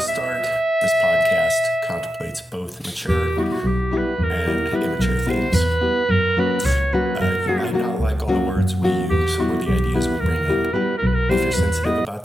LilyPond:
<<
  \new Staff \with { instrumentName = "Clarinet" } { \time 11/8 \tempo 4 = 110 e''1~ e''8 r4 | g'8 fis'32 g'32 fis'16 g'8 b'8 ais'4 b'8 ais'8 c''8 b'4 | ais'8 b'8 cis''8 b'8 ais'4 r2 r8 | g'8 fis'8 g'8 b'8 ais'4 b'8 ais'32 b'32 ais'16 c''8 b'8 dis''8 | }
  \new Staff \with { instrumentName = "Nylon-string guitar" } { \time 11/8 r1 r4. | r8 <g b e' g'>8 r8 <g b e' g'>8 r8 <g b e' g'>8 <g b e' g'>8 r8 <g b e' g'>8 r8 <g b e' g'>8 | r8 <fis ais cis' fis'>8 r8 <fis ais cis' fis'>8 r8 <fis ais cis' fis'>8 <fis ais cis' fis'>8 r8 <fis ais cis' fis'>8 r8 <fis ais cis' fis'>8 | r8 <g b e' g'>8 r8 <g b e' g'>8 r8 <g b e' g'>8 <g b e' g'>8 r8 <g b e' g'>8 r8 <g b e' g'>8 | }
  \new Staff \with { instrumentName = "Double bass" } { \clef bass \time 11/8 r1 r4. | e,4 b,,4 e,4. b,,4 e,8 r8 | fis,4 cis,4 fis,4. cis,4 fis,8 r8 | e,4 b,,4 e,4. b,,4 e,8 r8 | }
>>